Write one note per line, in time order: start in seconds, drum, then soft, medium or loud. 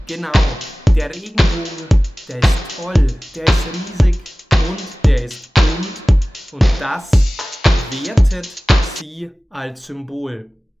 0.09 open hi-hat medium
0.35 kick loud
0.35 snare medium
0.35 clap loud
0.61 open hi-hat medium
0.87 kick loud
0.87 closed hi-hat medium
1.00 closed hi-hat medium
1.13 open hi-hat medium
1.26 closed hi-hat medium
1.39 kick loud
1.39 snare medium
1.39 clap loud
1.39 closed hi-hat medium
1.52 closed hi-hat medium
1.65 open hi-hat medium
1.78 closed hi-hat medium
1.91 kick loud
1.91 closed hi-hat medium
2.04 closed hi-hat medium
2.17 open hi-hat medium
2.31 closed hi-hat medium
2.43 kick loud
2.43 snare medium
2.43 clap loud
2.43 closed hi-hat medium
2.56 closed hi-hat medium
2.70 open hi-hat medium
2.82 closed hi-hat soft
2.95 kick loud
2.95 closed hi-hat medium
3.09 closed hi-hat medium
3.22 open hi-hat medium
3.35 closed hi-hat medium
3.48 kick loud
3.48 snare medium
3.48 clap loud
3.48 closed hi-hat medium
3.61 closed hi-hat medium
3.74 open hi-hat medium
3.87 closed hi-hat medium
4.00 kick loud
4.00 closed hi-hat medium
4.13 closed hi-hat medium
4.26 open hi-hat medium
4.39 closed hi-hat medium
4.52 kick loud
4.52 snare medium
4.52 clap loud
4.52 closed hi-hat medium
4.65 closed hi-hat medium
4.78 open hi-hat medium
4.91 closed hi-hat medium
5.04 kick loud
5.04 closed hi-hat medium
5.17 closed hi-hat medium
5.31 open hi-hat medium
5.44 closed hi-hat medium
5.57 kick loud
5.57 snare medium
5.57 clap loud
5.57 closed hi-hat medium
5.70 closed hi-hat medium
5.83 open hi-hat medium
5.96 closed hi-hat medium
6.09 kick loud
6.09 closed hi-hat medium
6.22 closed hi-hat medium
6.35 open hi-hat medium
6.48 closed hi-hat medium
6.61 kick loud
6.61 snare medium
7.13 kick loud
7.13 crash loud
7.13 shaker medium
7.26 closed hi-hat medium
7.26 shaker medium
7.39 clap medium
7.39 open hi-hat medium
7.39 shaker medium
7.52 closed hi-hat medium
7.52 shaker medium
7.65 kick loud
7.65 snare medium
7.65 clap loud
7.65 clap medium
7.65 shaker medium
7.79 closed hi-hat medium
7.79 shaker medium
7.92 open hi-hat medium
7.92 shaker medium
8.05 closed hi-hat medium
8.05 shaker medium
8.18 kick loud
8.18 shaker medium
8.31 closed hi-hat medium
8.31 shaker medium
8.44 open hi-hat medium
8.44 shaker medium
8.57 closed hi-hat medium
8.57 shaker medium
8.70 kick loud
8.70 snare medium
8.70 clap loud
8.70 clap medium
8.70 shaker medium
8.83 closed hi-hat medium
8.83 shaker medium
8.96 open hi-hat medium
8.96 shaker medium